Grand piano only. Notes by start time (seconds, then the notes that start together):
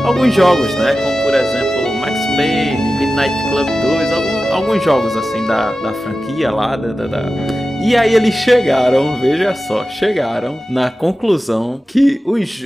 Already playing: F#1 C#2 A3 C#4
0.16 F#4
0.36 G#4
0.56 A4
0.77 C#5
0.97 A4
1.18 C#5
1.40 A4
1.61 G#4
1.83 F#4
2.05 A3
2.28 C#2
2.52 A3
2.75 F#1
2.98 C#2
3.21 A3
3.45 C#4
3.68 E4
3.92 B4
4.16 A4
4.43 C#5
4.67 A4
4.94 C#5
5.23 A4
5.51 B4
5.81 E4
6.11 A3
6.44 C#2
6.75 A3
7.06 F#1
7.14 C#2
7.22 F#3
7.30 A3
7.39 C#4
7.47 F#4